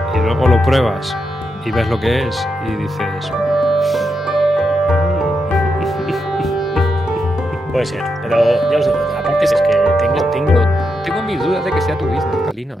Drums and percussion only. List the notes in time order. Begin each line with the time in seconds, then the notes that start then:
0.15 tabla ge
0.46 tabla na, tabla ge
0.78 tabla te
1.10 tabla na
1.42 tabla ke
1.73 tabla na, tabla ge
2.05 tabla ge
2.37 tabla na
2.68 tabla ke
2.99 tabla na
3.31 tabla ke
3.47 tabla te
3.63 tabla te
3.94 tabla te
4.25 tabla tin
4.57 tabla na
4.88 tabla na, tabla ge
5.20 tabla ge
5.51 tabla na, tabla ge
5.83 tabla te
6.13 tabla na
6.45 tabla ke
6.76 tabla na, tabla ge
7.08 tabla te
7.23 tabla ge
7.38 tabla te
7.53 tabla te
7.69 tabla ke
7.85 tabla te
8.00 tabla na
8.31 tabla te
8.63 tabla te
8.94 tabla te
9.24 tabla tin
9.56 tabla na
9.87 tabla na, tabla ge
10.18 tabla te
10.48 tabla na, tabla ge
10.80 tabla te
11.11 tabla na
11.41 tabla ke
11.72 tabla na, tabla ge
12.03 tabla ge
12.34 tabla te